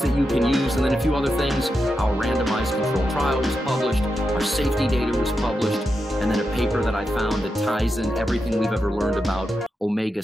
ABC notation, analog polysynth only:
X:1
M:4/4
L:1/16
Q:1/4=124
K:Ab
V:1 name="Analog polysynth"
z2 [FBd] z3 [FBd] z3 [FBd] z3 [FBe] z | z2 [EGc] z3 [EGc] z3 [EGc] z3 [EGc] z | z2 [EAc] z3 [EAc] z3 [EAc] z3 [EAc] z | z2 [EAc] [EAc] z2 [EAc] [EAB] z2 [EAc] [EAB] z2 [EAc] z |
[K:Bbm] z2 [FBd] z3 [FBd] z3 [FBe] z3 [FBd] z |]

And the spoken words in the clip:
that you can use. And then a few other things. Our randomized control trial was published. Our safety data was published. And then a paper that I found that ties in everything we've ever learned about omega